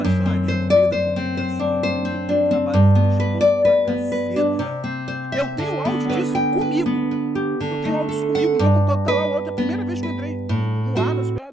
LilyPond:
\new Staff \with { instrumentName = "Nylon-string guitar" } { \time 3/4 \key g \major \tempo 4 = 63 << { r8. d''8 r4. r16 | r8. d''8 r4. e''16 | r8. g''8 r4. fis''16 | r8 b'8. r4 r16 fis'8 | } \\ { fis,16 c'16 c''8 c''16 c'16 c''16 d'16 c''16 c'16 d'16 c'16 | g,16 b16 b'8 b'16 b16 b'16 d'16 c16 c'16 c''8 | d16 b16 b'8 b'16 b16 b'16 g'16 d16 a16 a'8 | g,4 b8 b'8 a,8 c'8 | } >> }